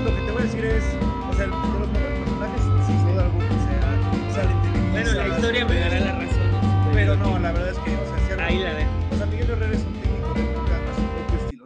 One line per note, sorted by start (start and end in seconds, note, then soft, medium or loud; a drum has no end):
0.00 0.58 C5 loud
0.07 0.34 C2 loud
0.07 0.27 C3 medium
0.07 0.26 C3 medium
0.07 0.28 G3 medium
0.07 0.26 G3 loud
0.07 0.28 A#3 medium
0.07 0.28 E4 medium
0.07 0.26 G4 medium
0.07 kick loud
0.07 ride medium
0.27 0.38 C3 medium
0.27 0.38 G3 medium
0.27 0.39 E4 medium
0.27 0.38 G4 medium
0.27 snare soft
0.27 ride medium
0.31 0.39 A#3 soft
0.38 0.65 C2 loud
0.38 0.59 C3 medium
0.38 0.57 C3 medium
0.38 0.59 G3 loud
0.38 0.57 A3 medium
0.38 0.59 A#3 loud
0.38 0.59 E4 loud
0.38 0.57 G4 loud
0.38 snare loud
0.38 ride medium
0.58 0.69 C3 medium
0.58 0.69 A3 medium
0.58 0.69 A#3 medium
0.58 0.70 E4 medium
0.58 0.70 G4 medium
0.58 ride medium
0.68 0.96 C2 medium
0.68 0.88 C3 medium
0.68 0.89 G3 medium
0.68 0.89 G3 loud
0.68 0.90 A#3 medium
0.68 1.00 D4 loud
0.68 0.90 E4 medium
0.68 0.88 G4 medium
0.68 kick loud
0.68 ride medium
0.89 1.00 C3 medium
0.89 1.01 G3 medium
0.89 1.01 A#3 soft
0.89 1.01 E4 medium
0.89 1.01 G4 medium
0.89 snare soft
0.89 ride medium
1.01 1.28 E2 loud
1.01 1.21 C3 medium
1.01 1.20 C3 medium
1.01 1.21 G3 medium
1.01 1.20 G3 medium
1.01 1.22 A#3 medium
1.01 1.21 E4 loud
1.01 1.21 E4 medium
1.01 1.19 G4 medium
1.01 kick medium
1.01 snare loud
1.01 ride medium
1.20 1.32 C3 medium
1.20 1.32 G3 medium
1.20 1.31 A#3 soft
1.20 1.32 E4 soft
1.20 1.32 G4 medium
1.20 1.32 G4 loud
1.20 ride medium
1.31 1.59 C2 medium
1.31 1.52 C3 medium
1.31 1.51 C3 medium
1.31 1.53 G3 medium
1.31 1.51 G3 medium
1.31 1.53 A#3 medium
1.31 1.52 E4 medium
1.31 1.50 G4 loud
1.31 1.52 A4 medium
1.31 kick loud
1.31 ride medium
1.51 1.62 C3 medium
1.51 1.63 G3 medium
1.51 1.62 A#3 soft
1.51 1.83 E4 loud
1.51 1.62 E4 medium
1.51 1.63 G4 medium
1.51 snare soft
1.51 ride medium
1.62 1.90 C2 loud
1.62 1.83 C3 medium
1.62 1.82 C3 medium
1.62 1.83 G3 medium
1.62 1.82 A3 medium
1.62 1.83 A#3 medium
1.62 1.82 E4 loud
1.62 1.80 G4 medium
1.62 snare loud
1.62 ride medium
1.82 1.94 C3 medium
1.82 1.94 A3 medium
1.82 1.93 A#3 soft
1.82 1.94 E4 medium
1.82 1.94 G4 medium
1.82 ride medium
1.93 2.21 C2 loud
1.93 2.13 C3 medium
1.93 2.14 G3 medium
1.93 2.13 G3 loud
1.93 2.15 A#3 medium
1.93 2.25 D4 loud
1.93 2.14 E4 medium
1.93 2.12 G4 medium
1.93 kick loud
1.93 snare soft
1.93 ride loud
2.13 2.24 C3 medium
2.13 2.25 G3 medium
2.13 2.25 A#3 medium
2.13 2.26 E4 medium
2.13 2.25 G4 medium
2.13 snare soft
2.13 ride medium
2.25 2.52 F#1 medium
2.25 2.46 C3 medium
2.25 2.44 C3 medium
2.25 2.46 G3 medium
2.25 2.44 G3 loud
2.25 2.46 A#3 medium
2.25 2.48 E4 medium
2.25 2.46 E4 medium
2.25 2.44 G4 medium
2.25 kick medium
2.25 snare loud
2.25 ride medium
2.45 2.57 C3 medium
2.45 2.57 G3 medium
2.45 2.57 A#3 soft
2.45 2.57 E4 medium
2.45 2.57 G4 medium
2.45 2.59 G4 medium
2.45 snare soft
2.45 ride medium
2.56 2.83 G1 medium
2.56 2.77 G2 medium
2.56 2.75 G2 medium
2.56 2.77 D3 medium
2.56 2.76 D3 medium
2.56 2.77 F3 medium
2.56 2.77 B3 medium
2.56 2.76 F4 medium
2.56 2.75 G4 medium
2.56 2.79 A4 loud
2.56 kick loud
2.56 ride medium
2.76 2.87 G2 medium
2.76 2.88 D3 medium
2.76 2.88 F3 soft
2.76 2.89 B3 medium
2.76 2.88 F4 soft
2.76 2.88 G4 medium
2.76 3.08 G4 loud
2.76 ride medium
2.87 3.14 G1 loud
2.87 3.08 G2 medium
2.87 3.07 G2 medium
2.87 3.09 D3 medium
2.87 3.07 E3 loud
2.87 3.09 F3 medium
2.87 3.08 B3 medium
2.87 3.07 F4 medium
2.87 3.06 G4 loud
2.87 snare loud
2.87 ride medium
3.07 3.18 G2 medium
3.07 3.19 E3 medium
3.07 3.17 F3 soft
3.07 3.19 B3 medium
3.07 3.19 F4 medium
3.07 3.19 G4 medium
3.07 ride medium
3.19 3.45 G1 loud
3.19 3.38 G2 medium
3.19 3.38 D3 loud
3.19 3.39 F3 medium
3.19 3.40 B3 medium
3.19 3.38 F4 medium
3.19 3.37 G4 medium
3.19 kick loud
3.19 ride medium
3.38 3.50 G2 medium
3.38 3.50 D3 medium
3.38 3.50 F3 soft
3.38 3.50 B3 medium
3.38 3.50 F4 medium
3.38 3.50 G4 medium
3.38 3.52 A#4 loud
3.38 snare soft
3.38 ride medium
3.50 3.77 B1 medium
3.50 3.70 G2 medium
3.50 3.69 G2 medium
3.50 3.71 D3 medium
3.50 3.69 D3 medium
3.50 3.71 F3 loud
3.50 3.70 B3 medium
3.50 3.69 F4 medium
3.50 3.73 G4 loud
3.50 3.67 G4 medium
3.50 kick medium
3.50 snare loud
3.50 ride medium
3.69 3.81 G2 medium
3.69 3.81 D3 medium
3.69 3.81 F3 soft
3.69 3.82 B3 medium
3.69 3.82 F4 medium
3.69 3.81 G4 medium
3.69 snare soft
3.69 ride medium
3.81 4.08 G1 medium
3.81 4.02 G2 medium
3.81 4.00 G2 medium
3.81 4.02 D3 medium
3.81 4.00 D3 loud
3.81 4.02 F3 medium
3.81 4.02 B3 loud
3.81 4.01 F4 medium
3.81 3.99 G4 loud
3.81 4.05 A#4 loud
3.81 kick loud
3.81 ride medium
4.01 4.12 G2 medium
4.01 4.12 D3 medium
4.01 4.12 F3 medium
4.01 4.13 B3 medium
4.01 4.13 F4 medium
4.01 4.12 G4 medium
4.01 4.16 G4 loud
4.01 snare soft
4.01 ride medium
4.12 4.39 G1 loud
4.12 4.33 G2 medium
4.12 4.31 G2 medium
4.12 4.33 D3 medium
4.12 4.31 E3 loud
4.12 4.33 F3 medium
4.12 4.33 B3 medium
4.12 4.32 F4 medium
4.12 4.33 F4 loud
4.12 4.30 G4 medium
4.12 snare loud
4.12 ride medium
4.32 4.43 G2 medium
4.32 4.43 E3 medium
4.32 4.42 F3 soft
4.32 4.44 B3 soft
4.32 4.44 F4 medium
4.32 4.43 G4 medium
4.32 4.47 A#4 loud
4.32 ride medium
4.43 4.70 G1 medium
4.43 4.63 G2 medium
4.43 4.63 D3 loud
4.43 4.64 F3 medium
4.43 4.65 B3 medium
4.43 4.64 F4 medium
4.43 4.64 G4 loud
4.43 4.63 G4 medium
4.43 kick loud
4.43 snare soft
4.43 ride loud
4.64 4.75 G2 medium
4.64 4.75 D3 medium
4.64 4.76 F3 soft
4.64 4.76 B3 soft
4.64 4.76 F4 medium
4.64 4.77 F4 loud
4.64 4.75 G4 medium
4.64 snare soft
4.64 ride medium
4.75 5.01 B1 loud
4.75 4.95 G2 medium
4.75 4.94 G2 medium
4.75 4.96 D3 medium
4.75 4.94 D3 loud
4.75 4.96 F3 loud
4.75 4.96 B3 loud
4.75 5.06 D4 loud
4.75 4.95 F4 medium
4.75 4.94 G4 medium
4.75 kick medium
4.75 snare loud
4.75 ride medium
4.95 5.06 G2 medium
4.95 5.06 D3 medium
4.95 5.06 F3 soft
4.95 5.07 B3 soft
4.95 5.07 F4 medium
4.95 5.06 G4 medium
4.95 ride medium
5.06 5.32 C2 loud
5.06 5.26 C3 medium
5.06 5.25 C3 medium
5.06 5.27 G3 medium
5.06 5.25 G3 loud
5.06 5.27 A#3 medium
5.06 5.26 E4 medium
5.06 5.24 G4 medium
5.06 kick loud
5.06 ride medium
5.26 5.36 C3 medium
5.26 5.37 G3 loud
5.26 5.37 A#3 soft
5.26 5.38 E4 medium
5.26 5.37 G4 medium
5.26 5.40 C5 loud
5.26 snare soft
5.26 ride medium
5.37 5.64 E2 loud
5.37 5.57 C3 medium
5.37 5.55 C3 loud
5.37 5.58 G3 medium
5.37 5.56 A3 loud
5.37 5.58 A#3 medium
5.37 5.57 E4 medium
5.37 5.56 G4 medium
5.37 5.60 A#4 loud
5.37 snare loud
5.37 ride medium
5.57 5.67 C3 medium
5.57 5.68 A3 medium
5.57 5.69 A#3 soft
5.57 5.69 E4 medium
5.57 5.68 G4 medium
5.57 5.69 G4 loud
5.57 ride medium
5.68 5.95 F1 loud
5.68 5.87 F2 loud
5.68 5.87 C3 loud
5.68 5.88 F3 medium
5.68 5.89 C4 medium
5.68 5.89 D#4 medium
5.68 5.87 A4 medium
5.68 5.88 C5 loud
5.68 kick loud
5.68 snare soft
5.68 ride medium
5.88 5.98 F2 medium
5.88 5.99 C3 medium
5.88 6.00 C4 soft
5.88 6.00 D#4 medium
5.88 6.00 A4 medium
5.88 6.00 C5 loud
5.88 ride medium
5.99 6.26 A1 medium
5.99 6.18 F2 medium
5.99 6.18 C3 loud
5.99 6.20 F3 medium
5.99 6.20 C4 medium
5.99 6.21 D#4 medium
5.99 6.22 G4 loud
5.99 6.19 A4 medium
5.99 kick medium
5.99 snare loud
5.99 ride medium
6.19 6.30 F2 medium
6.19 6.30 C3 medium
6.19 6.32 D#4 medium
6.19 6.31 A4 medium
6.19 6.34 C5 loud
6.19 snare soft
6.19 ride medium
6.24 6.32 C4 soft
6.30 6.57 G1 loud
6.30 6.51 G2 medium
6.30 6.49 G2 medium
6.30 6.51 D3 medium
6.30 6.49 D3 loud
6.30 6.51 F3 medium
6.30 6.52 B3 loud
6.30 6.51 D4 loud
6.30 6.50 G4 medium
6.30 6.54 A#4 loud
6.30 kick loud
6.30 ride medium
6.51 6.60 G2 medium
6.51 6.61 D3 medium
6.51 6.61 F3 medium
6.51 6.62 B3 medium
6.51 6.62 D4 soft
6.51 6.62 G4 medium
6.51 6.63 G4 loud
6.51 snare soft
6.51 ride medium
6.62 6.88 G1 medium
6.62 6.82 G2 medium
6.62 6.80 G2 medium
6.62 6.82 D3 medium
6.62 6.80 E3 loud
6.62 6.82 F3 medium
6.62 6.82 B3 medium
6.62 6.81 D4 loud
6.62 6.93 G4 loud
6.62 6.80 G4 medium
6.62 snare loud
6.62 ride medium
6.81 6.92 G2 medium
6.81 6.92 E3 medium
6.81 6.92 F3 soft
6.81 6.94 B3 medium
6.81 6.93 D4 medium
6.81 6.93 G4 medium
6.81 ride medium
6.93 7.19 G1 loud
6.93 7.11 G2 medium
6.93 7.11 D3 loud
6.93 7.13 F3 medium
6.93 7.14 B3 medium
6.93 7.13 D4 medium
6.93 7.11 G4 medium
6.93 kick loud
6.93 snare soft
6.93 ride loud
7.12 7.23 G2 medium
7.12 7.23 D3 medium
7.12 7.24 F3 medium
7.12 7.24 B3 medium
7.12 7.25 D4 medium
7.12 7.24 G4 medium
7.12 ride medium
7.24 7.55 B1 medium
7.24 7.42 G2 loud
7.24 7.44 G2 medium
7.24 7.42 D3 loud
7.24 7.44 D3 medium
7.24 7.45 F3 loud
7.24 7.45 B3 loud
7.24 7.44 D4 loud
7.24 7.42 G4 loud
7.24 kick medium
7.24 snare loud
7.24 ride medium
7.43 7.54 G2 medium
7.43 7.54 D3 medium
7.43 7.56 F3 medium
7.43 7.56 B3 medium
7.43 7.56 D4 medium
7.43 7.55 G4 medium
7.43 snare soft
7.43 ride medium
7.55 7.81 C2 medium
7.55 7.75 C3 medium
7.55 7.76 G3 medium
7.55 7.76 A#3 medium
7.55 7.75 E4 medium
7.55 7.74 G4 loud
7.55 kick loud
7.55 ride medium
7.75 7.87 A#3 soft
7.75 7.86 E4 medium
7.75 7.87 E4 medium
7.75 7.86 G4 medium
7.75 snare soft
7.75 ride medium
7.86 8.12 C2 loud
7.86 8.06 C3 medium
7.86 8.07 G3 medium
7.86 8.07 A#3 medium
7.86 8.09 D4 loud
7.86 8.07 E4 medium
7.86 8.05 G4 loud
7.86 snare loud
7.86 ride medium
8.06 8.17 A#3 soft
8.06 8.17 E4 medium
8.06 8.18 E4 soft
8.06 8.17 G4 medium
8.06 ride medium
8.17 8.43 C2 loud
8.17 8.37 G3 medium
8.17 8.38 A#3 medium
8.17 8.37 D4 loud
8.17 8.39 E4 medium
8.17 8.36 G4 medium
8.17 kick loud
8.17 ride medium
8.37 8.49 A#3 soft
8.37 8.98 C4 loud
8.37 8.50 E4 medium
8.37 8.49 G4 medium
8.37 ride medium
8.49 8.75 E2 medium
8.49 8.69 C3 medium
8.49 8.69 G3 medium
8.49 8.70 A#3 medium
8.49 8.69 E4 medium
8.49 8.68 G4 medium
8.49 kick medium
8.49 snare loud
8.49 ride medium
8.69 8.80 A#3 soft
8.69 8.81 E4 medium
8.69 8.80 G4 medium
8.69 snare soft
8.69 ride medium
8.79 9.06 F1 medium
8.79 9.00 F3 loud
8.79 9.00 C4 medium
8.79 8.99 D#4 loud
8.79 8.98 A4 medium
8.79 kick loud
8.79 ride medium
8.99 9.11 C4 soft
8.99 9.11 D#4 medium
8.99 9.10 A4 medium
8.99 ride medium
9.11 9.37 F1 medium
9.11 9.31 F3 loud
9.11 9.31 C4 loud
9.11 9.31 D#4 loud
9.11 9.29 A4 medium
9.11 snare loud
9.11 ride medium
9.30 9.42 C4 medium
9.30 9.43 D#4 medium
9.30 9.42 A4 medium
9.30 ride medium
9.41 9.68 F1 loud
9.41 9.62 F3 medium
9.41 9.63 C4 medium
9.41 9.62 D#4 medium
9.41 9.60 A4 medium
9.41 kick loud
9.41 ride loud
9.62 9.73 C4 medium
9.62 9.74 D#4 medium
9.62 9.73 A4 medium
9.62 snare soft
9.62 ride medium
9.73 9.99 D2 medium
9.73 9.93 F3 medium
9.73 9.94 C4 loud
9.73 9.94 D#4 loud
9.73 9.92 A4 medium
9.73 kick medium
9.73 snare loud
9.73 ride medium
9.93 10.05 C4 medium
9.93 10.05 D#4 medium
9.93 10.04 A4 medium
9.93 snare soft
9.93 ride medium
10.04 10.30 C2 loud
10.04 10.24 C3 loud
10.04 10.24 G3 medium
10.04 10.25 A#3 loud
10.04 10.24 E4 loud
10.04 10.22 G4 loud
10.04 kick loud
10.04 ride medium
10.23 10.35 A#3 soft
10.23 10.34 E4 loud
10.23 10.36 E4 medium
10.23 10.35 G4 medium
10.23 ride medium
10.35 10.61 C2 loud
10.35 10.55 C3 medium
10.35 10.56 G3 medium
10.35 10.56 A#3 medium
10.35 10.57 D4 loud
10.35 10.56 E4 medium
10.35 10.54 G4 medium
10.35 snare loud
10.35 ride medium
10.55 10.66 A#3 medium
10.55 10.68 E4 medium
10.55 10.67 E4 medium
10.55 10.66 G4 medium
10.55 ride medium
10.66 10.93 C2 medium
10.66 10.86 G3 medium
10.66 10.87 A#3 medium
10.66 10.88 D4 loud
10.66 10.88 E4 medium
10.66 10.86 G4 medium
10.66 kick loud
10.66 snare soft
10.66 ride medium
10.86 10.98 A#3 soft
10.86 11.47 C4 loud
10.86 10.99 E4 soft
10.86 10.98 G4 medium
10.86 snare soft
10.86 ride medium
10.97 11.23 E2 medium
10.97 11.18 C3 medium
10.97 11.18 G3 medium
10.97 11.18 A#3 medium
10.97 11.19 E4 medium
10.97 11.17 G4 medium
10.97 kick medium
10.97 snare loud
10.97 ride medium
11.18 11.30 E4 medium
11.18 11.29 G4 medium
11.18 snare soft
11.18 ride medium
11.22 11.30 A#3 soft
11.28 11.51 C2 loud
11.28 11.49 C3 medium
11.28 11.49 G3 loud
11.28 11.50 A#3 loud
11.28 11.49 E4 loud
11.28 11.47 G4 loud
11.28 kick loud
11.28 ride medium